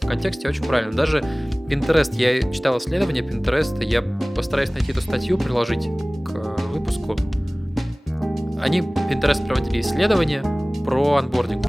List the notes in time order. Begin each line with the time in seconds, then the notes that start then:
0.02 A1 B3 D4 E4 G4, kick, closed hi-hat
0.18 snare
0.32 closed hi-hat
0.47 D2
0.61 B3 D4 E4 A4, snare, closed hi-hat
0.92 E2, closed hi-hat
1.07 muted fretless electric bass stroke, kick, snare
1.21 A1 B3 D4 E4 G4, closed hi-hat
1.52 kick, closed hi-hat
1.67 A1
1.80 B3 D4 E4 G4, snare, closed hi-hat
1.97 kick
2.12 A2, open hi-hat
2.27 muted fretless electric bass stroke
2.42 G1 C4 D4 F4 A4, kick, closed hi-hat
2.72 muted fretless electric bass stroke, closed hi-hat
2.86 C2
3.00 C4 D4 F4 A4, snare, closed hi-hat
3.30 G1, closed hi-hat
3.46 kick
3.60 G1 C4 D4 F4 C5, closed hi-hat
3.91 kick, closed hi-hat
4.05 G2
4.20 C4 D4 F4 C5, snare, closed hi-hat
4.35 A1, kick
4.50 G1, open hi-hat
4.65 F1
4.80 F1, kick, crash
4.95 kick, snare, closed hi-hat
5.08 G#3 A#3 D#4 G4, closed hi-hat
5.39 A#1, snare, closed hi-hat
5.55 D5, closed hi-hat
5.68 D#2 G#3 A#3 D#4 G4 A#4, closed hi-hat
5.84 A4, closed hi-hat
5.99 G#4, closed hi-hat
6.14 C4, closed hi-hat
6.28 F2 D#4, closed hi-hat
6.44 G4, closed hi-hat
6.57 F2 G#4, snare, closed hi-hat
6.72 F1 D#3 G#3 A#3 G4, closed hi-hat
6.87 F4, kick, open hi-hat
7.03 D#4, closed hi-hat
7.17 F1 D4, kick, closed hi-hat
7.33 kick, closed hi-hat
7.48 closed hi-hat
7.76 A#1, snare, closed hi-hat
7.92 closed hi-hat
8.06 D#2, closed hi-hat
8.21 G#3 A#3 D#4 G4, closed hi-hat
8.37 closed hi-hat
8.52 closed hi-hat
8.65 F2 G#3 A#3 D#4 G4, closed hi-hat
8.81 closed hi-hat
8.96 F2 G#3 A#3 D#4 G4 G5, snare, closed hi-hat
9.10 F1, closed hi-hat
9.25 G#3 A#3 D#4 G4, kick, open hi-hat
9.41 closed hi-hat
9.55 F1 A#3 F4 G4 A#4, kick, closed hi-hat
9.70 kick, closed hi-hat
9.84 G#3 A#3 D#4 F4 G#4 G5, closed hi-hat
10.01 snare
10.14 A#1, snare, closed hi-hat
10.30 closed hi-hat
10.43 D#2 G#3 A#3 D#4 G#4, closed hi-hat
10.59 closed hi-hat
10.74 closed hi-hat
10.89 closed hi-hat
11.03 F2, closed hi-hat
11.20 closed hi-hat
11.33 F2, snare, closed hi-hat
11.47 A#1 G#3 A#3 D#4 G4, closed hi-hat
11.63 D#2 C#3 F#3 G#3, kick, open hi-hat